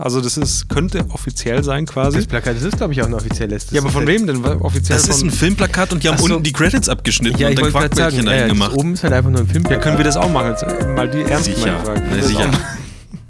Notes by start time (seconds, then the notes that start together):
0.42 F1, kick, shaker
0.71 F1, shaker
0.89 shaker
1.00 kick, shaker
1.29 shaker
1.46 shaker
1.57 kick, shaker
1.87 shaker
2.03 F1, shaker
2.15 kick, shaker
2.45 shaker
2.62 shaker
2.73 kick, shaker
3.02 F1, shaker
3.19 shaker
3.31 kick, shaker
3.60 shaker
3.77 shaker
3.88 kick, shaker
4.18 shaker
4.35 shaker
4.46 F2, kick, shaker
4.75 shaker
4.92 shaker
5.04 F#1, kick, shaker
5.33 F#1, shaker
5.50 shaker
5.61 kick, shaker
5.91 shaker
6.08 shaker
6.19 kick, shaker
6.49 shaker
6.65 F#1, shaker
6.77 kick, shaker
7.06 shaker
7.23 shaker
7.34 kick, shaker
7.63 F#1, shaker
7.80 shaker
7.92 kick, shaker
8.21 shaker
8.38 shaker
8.50 kick, shaker
8.79 shaker
8.96 shaker
9.07 F#2, kick, shaker
9.37 shaker
9.54 shaker
9.65 F1 F4 D#5, kick, shaker
9.83 shaker
9.94 F1 A4 F5
10.12 shaker
10.22 F4 D#5, kick, snare, shaker
10.40 C5, shaker
10.68 F4, shaker
10.81 C5, kick, shaker
10.97 D#4, shaker
11.26 F1 D#4, shaker
11.38 D#4, kick, snare, shaker
11.56 shaker
11.67 A4
11.85 shaker
11.96 F4, kick, shaker
12.14 shaker
12.25 F1 A4
12.42 shaker
12.53 F4, kick, snare, shaker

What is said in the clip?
Also, das ist, könnte offiziell sein quasi. Das Plakat, das ist, glaube ich, auch ein offizielles. Das ja, aber von wem denn? Offiziell das ist ein Filmplakat und die haben so. unten die Credits abgeschnitten Ja, und dann Quarkbällchen sagen, ja, gemacht. oben ist halt einfach nur ein Ja, Filmplakat. können wir das auch machen? Jetzt, äh, mal die ernst Sicher. gemeinte Frage. Na, sicher.